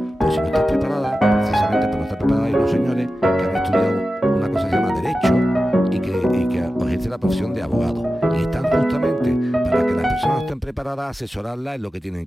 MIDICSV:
0, 0, Header, 1, 2, 480
1, 0, Start_track
1, 0, Key_signature, 5, "major"
1, 0, Tempo, 500835
1, 202, Time_signature, 4, 2, 24, 8
1, 10063, End_track
2, 0, Start_track
2, 0, Title_t, "Upright piano"
2, 0, Program_c, 0, 0
2, 0, Note_on_c, 0, 75, 62
2, 0, Note_on_c, 0, 78, 63
2, 176, Note_off_c, 0, 78, 0
2, 177, Note_off_c, 0, 75, 0
2, 194, Note_on_c, 0, 39, 60
2, 195, Note_on_c, 0, 51, 69
2, 196, Note_on_c, 0, 80, 65
2, 352, Note_off_c, 0, 80, 0
2, 357, Note_on_c, 0, 76, 60
2, 509, Note_off_c, 0, 76, 0
2, 511, Note_on_c, 0, 75, 88
2, 521, Note_on_c, 0, 67, 63
2, 525, Note_on_c, 0, 70, 66
2, 606, Note_off_c, 0, 39, 0
2, 607, Note_off_c, 0, 51, 0
2, 673, Note_on_c, 0, 55, 43
2, 675, Note_on_c, 0, 61, 48
2, 684, Note_on_c, 0, 63, 51
2, 919, Note_off_c, 0, 75, 0
2, 940, Note_off_c, 0, 55, 0
2, 942, Note_off_c, 0, 61, 0
2, 948, Note_off_c, 0, 63, 0
2, 962, Note_off_c, 0, 67, 0
2, 965, Note_off_c, 0, 70, 0
2, 997, Note_on_c, 0, 79, 66
2, 1077, Note_on_c, 0, 76, 55
2, 1081, Note_off_c, 0, 79, 0
2, 1160, Note_on_c, 0, 32, 76
2, 1161, Note_on_c, 0, 44, 80
2, 1164, Note_off_c, 0, 76, 0
2, 1165, Note_on_c, 0, 78, 93
2, 1173, Note_on_c, 0, 72, 73
2, 1179, Note_on_c, 0, 75, 69
2, 1424, Note_off_c, 0, 78, 0
2, 1453, Note_off_c, 0, 72, 0
2, 1456, Note_off_c, 0, 75, 0
2, 1470, Note_on_c, 0, 80, 100
2, 1557, Note_off_c, 0, 80, 0
2, 1559, Note_on_c, 0, 76, 59
2, 1570, Note_off_c, 0, 32, 0
2, 1571, Note_off_c, 0, 44, 0
2, 1645, Note_off_c, 0, 76, 0
2, 1653, Note_on_c, 0, 78, 79
2, 1654, Note_on_c, 0, 56, 39
2, 1657, Note_on_c, 0, 63, 50
2, 1664, Note_on_c, 0, 60, 39
2, 1665, Note_on_c, 0, 72, 58
2, 1673, Note_on_c, 0, 75, 68
2, 1915, Note_off_c, 0, 56, 0
2, 1918, Note_off_c, 0, 63, 0
2, 1923, Note_off_c, 0, 60, 0
2, 2057, Note_off_c, 0, 78, 0
2, 2102, Note_off_c, 0, 72, 0
2, 2106, Note_off_c, 0, 75, 0
2, 2131, Note_on_c, 0, 49, 66
2, 2132, Note_on_c, 0, 37, 61
2, 2430, Note_on_c, 0, 73, 73
2, 2443, Note_on_c, 0, 65, 64
2, 2449, Note_on_c, 0, 68, 68
2, 2536, Note_off_c, 0, 49, 0
2, 2537, Note_off_c, 0, 37, 0
2, 2602, Note_on_c, 0, 53, 39
2, 2608, Note_on_c, 0, 59, 37
2, 2614, Note_on_c, 0, 61, 46
2, 2867, Note_off_c, 0, 53, 0
2, 2871, Note_off_c, 0, 59, 0
2, 2876, Note_off_c, 0, 61, 0
2, 2987, Note_off_c, 0, 73, 0
2, 3053, Note_off_c, 0, 65, 0
2, 3056, Note_off_c, 0, 68, 0
2, 3087, Note_on_c, 0, 42, 74
2, 3090, Note_on_c, 0, 30, 64
2, 3094, Note_on_c, 0, 76, 89
2, 3103, Note_on_c, 0, 70, 77
2, 3108, Note_on_c, 0, 73, 68
2, 3350, Note_off_c, 0, 76, 0
2, 3379, Note_off_c, 0, 70, 0
2, 3381, Note_off_c, 0, 73, 0
2, 3403, Note_on_c, 0, 78, 77
2, 3494, Note_off_c, 0, 42, 0
2, 3496, Note_off_c, 0, 30, 0
2, 3546, Note_off_c, 0, 78, 0
2, 3572, Note_on_c, 0, 58, 41
2, 3574, Note_on_c, 0, 76, 90
2, 3576, Note_on_c, 0, 54, 44
2, 3579, Note_on_c, 0, 61, 40
2, 3588, Note_on_c, 0, 70, 58
2, 3591, Note_on_c, 0, 73, 63
2, 3834, Note_off_c, 0, 58, 0
2, 3837, Note_off_c, 0, 54, 0
2, 3839, Note_off_c, 0, 61, 0
2, 3978, Note_off_c, 0, 76, 0
2, 4024, Note_off_c, 0, 70, 0
2, 4025, Note_off_c, 0, 73, 0
2, 4048, Note_on_c, 0, 49, 53
2, 4049, Note_on_c, 0, 73, 74
2, 4051, Note_on_c, 0, 37, 51
2, 4062, Note_on_c, 0, 66, 51
2, 4062, Note_on_c, 0, 70, 47
2, 4307, Note_off_c, 0, 73, 0
2, 4338, Note_off_c, 0, 66, 0
2, 4338, Note_off_c, 0, 70, 0
2, 4366, Note_on_c, 0, 76, 71
2, 4454, Note_off_c, 0, 49, 0
2, 4456, Note_off_c, 0, 37, 0
2, 4508, Note_off_c, 0, 76, 0
2, 4527, Note_on_c, 0, 54, 41
2, 4529, Note_on_c, 0, 58, 35
2, 4529, Note_on_c, 0, 78, 82
2, 4537, Note_on_c, 0, 64, 40
2, 4679, Note_off_c, 0, 78, 0
2, 4690, Note_on_c, 0, 82, 58
2, 4791, Note_off_c, 0, 54, 0
2, 4792, Note_off_c, 0, 58, 0
2, 4797, Note_off_c, 0, 64, 0
2, 4836, Note_off_c, 0, 82, 0
2, 4842, Note_on_c, 0, 80, 56
2, 4923, Note_off_c, 0, 80, 0
2, 4934, Note_on_c, 0, 78, 57
2, 5013, Note_off_c, 0, 78, 0
2, 5013, Note_on_c, 0, 47, 64
2, 5015, Note_on_c, 0, 35, 68
2, 5017, Note_on_c, 0, 76, 81
2, 5023, Note_on_c, 0, 54, 36
2, 5027, Note_on_c, 0, 59, 39
2, 5034, Note_on_c, 0, 63, 37
2, 5271, Note_off_c, 0, 76, 0
2, 5282, Note_off_c, 0, 54, 0
2, 5285, Note_off_c, 0, 59, 0
2, 5289, Note_off_c, 0, 63, 0
2, 5320, Note_on_c, 0, 75, 74
2, 5417, Note_off_c, 0, 47, 0
2, 5418, Note_off_c, 0, 35, 0
2, 5464, Note_off_c, 0, 75, 0
2, 5492, Note_on_c, 0, 73, 65
2, 5493, Note_on_c, 0, 58, 35
2, 5494, Note_on_c, 0, 30, 51
2, 5494, Note_on_c, 0, 42, 67
2, 5495, Note_on_c, 0, 54, 36
2, 5502, Note_on_c, 0, 66, 45
2, 5503, Note_on_c, 0, 64, 33
2, 5506, Note_on_c, 0, 70, 45
2, 5755, Note_off_c, 0, 58, 0
2, 5756, Note_off_c, 0, 54, 0
2, 5762, Note_off_c, 0, 64, 0
2, 5822, Note_off_c, 0, 73, 0
2, 5859, Note_off_c, 0, 66, 0
2, 5861, Note_off_c, 0, 70, 0
2, 5883, Note_on_c, 0, 70, 52
2, 5898, Note_off_c, 0, 30, 0
2, 5898, Note_off_c, 0, 42, 0
2, 5967, Note_off_c, 0, 70, 0
2, 5974, Note_on_c, 0, 35, 50
2, 5974, Note_on_c, 0, 71, 51
2, 5975, Note_on_c, 0, 47, 53
2, 5982, Note_on_c, 0, 63, 48
2, 5983, Note_on_c, 0, 66, 45
2, 6378, Note_off_c, 0, 35, 0
2, 6378, Note_off_c, 0, 47, 0
2, 6461, Note_off_c, 0, 63, 0
2, 6470, Note_on_c, 0, 54, 33
2, 6474, Note_on_c, 0, 59, 33
2, 6475, Note_on_c, 0, 63, 41
2, 6726, Note_off_c, 0, 54, 0
2, 6729, Note_off_c, 0, 59, 0
2, 6730, Note_off_c, 0, 63, 0
2, 6936, Note_on_c, 0, 42, 52
2, 6937, Note_on_c, 0, 30, 57
2, 7193, Note_off_c, 0, 71, 0
2, 7339, Note_off_c, 0, 30, 0
2, 7339, Note_off_c, 0, 42, 0
2, 7375, Note_off_c, 0, 66, 0
2, 7401, Note_on_c, 0, 34, 49
2, 7406, Note_on_c, 0, 46, 56
2, 7708, Note_on_c, 0, 75, 57
2, 7786, Note_off_c, 0, 34, 0
2, 7788, Note_off_c, 0, 46, 0
2, 7857, Note_off_c, 0, 75, 0
2, 7882, Note_on_c, 0, 52, 60
2, 7882, Note_on_c, 0, 76, 70
2, 7894, Note_on_c, 0, 68, 61
2, 7895, Note_on_c, 0, 71, 53
2, 8216, Note_off_c, 0, 76, 0
2, 8254, Note_off_c, 0, 68, 0
2, 8254, Note_off_c, 0, 71, 0
2, 8279, Note_on_c, 0, 75, 76
2, 8290, Note_off_c, 0, 52, 0
2, 8352, Note_on_c, 0, 76, 84
2, 8357, Note_on_c, 0, 59, 46
2, 8361, Note_on_c, 0, 56, 33
2, 8363, Note_on_c, 0, 68, 53
2, 8365, Note_off_c, 0, 75, 0
2, 8369, Note_on_c, 0, 71, 64
2, 8616, Note_off_c, 0, 76, 0
2, 8622, Note_off_c, 0, 59, 0
2, 8625, Note_off_c, 0, 56, 0
2, 8647, Note_off_c, 0, 68, 0
2, 8650, Note_off_c, 0, 71, 0
2, 8651, Note_on_c, 0, 73, 72
2, 8660, Note_on_c, 0, 64, 49
2, 8663, Note_on_c, 0, 68, 54
2, 8820, Note_on_c, 0, 47, 63
2, 9066, Note_off_c, 0, 73, 0
2, 9110, Note_off_c, 0, 64, 0
2, 9111, Note_off_c, 0, 68, 0
2, 9142, Note_on_c, 0, 75, 77
2, 9237, Note_off_c, 0, 47, 0
2, 9292, Note_off_c, 0, 75, 0
2, 9315, Note_on_c, 0, 76, 80
2, 9319, Note_on_c, 0, 56, 42
2, 9325, Note_on_c, 0, 59, 42
2, 9329, Note_on_c, 0, 68, 53
2, 9330, Note_on_c, 0, 71, 63
2, 9577, Note_off_c, 0, 76, 0
2, 9583, Note_off_c, 0, 56, 0
2, 9588, Note_off_c, 0, 59, 0
2, 9609, Note_off_c, 0, 68, 0
2, 9610, Note_off_c, 0, 71, 0
2, 9622, Note_on_c, 0, 78, 86
2, 9772, Note_off_c, 0, 78, 0
2, 9803, Note_on_c, 0, 51, 62
2, 9807, Note_on_c, 0, 80, 77
2, 10063, Note_off_c, 0, 51, 0
2, 10063, Note_off_c, 0, 80, 0
2, 10063, End_track
0, 0, End_of_file